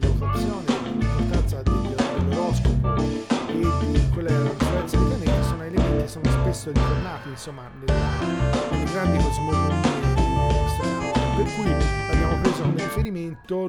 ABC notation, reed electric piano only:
X:1
M:4/4
L:1/16
Q:"Swing 16ths" 1/4=92
K:Dm
V:1 name="Reed electric piano"
[G,,D,] z [A,=B,F] [B,F] z [A,B,F] [G,,D,] [A,B,F] [G,,D,] z [A,B,F] [B,F] z2 [A,B,F] z | [C,G,] z [B,DEA] [EA] z [B,DEA] [C,G,] [B,DEA] [C,G,] z [B,DEA] [EA] z2 [B,DEA] z | [C,G,]2 z [B,DEA]2 z [C,G,]2 z [C,G,]2 z4 z | D, z [F,CE] z2 [F,CE] D, [F,CE] D, z [F,CE] [CE] z2 [F,CE] z |
D, z [F,CE] [CE] z [F,CE] D, [F,CE] D, z [F,CE] [CE] D, [F,CE] [CE] z |]